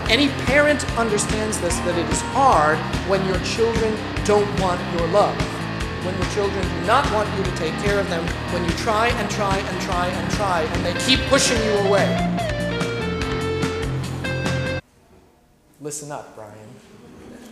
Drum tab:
CC |----------------|----------------|----------------|----------------|
HH |x-x-x-x-x-x-x-x-|x-x-x-x-x-x-x-x-|x-x-x-x-x-x-x-x-|x-x-x-x-x-x-x-x-|
SD |----o-------o---|----o-------o---|----o-------o---|----o-------o---|
T2 |----------------|----------------|----------------|----------------|
BD |o---o---o---o---|o---o---o---o---|o---o---o---o---|o---o---o---o---|

CC |----------------|----------------|----------------|x---------------|
HH |x-x-x-x-x-x-x-x-|x-x-x-x-x-x-x-x-|x-x-x-x---------|--x-x-x-x-x-x-x-|
SD |----o-------o---|----o-------o---|----o--oo--o--oo|----o-------o---|
T2 |----------------|----------------|------------o---|----------------|
BD |o---o---o---o---|o---o---o---o---|o---o---oo--o---|o-----o--o------|

CC |----------------|
HH |x-x-x-x-x-x-x-x-|
SD |----o-------o---|
T2 |----------------|
BD |oo----o---------|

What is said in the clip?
Any parent understands this that it is hard when your children don't want your love. When your children do not want you to take care of them, when you try and try and try and try, and they keep pushing you away. Listen up, Brian.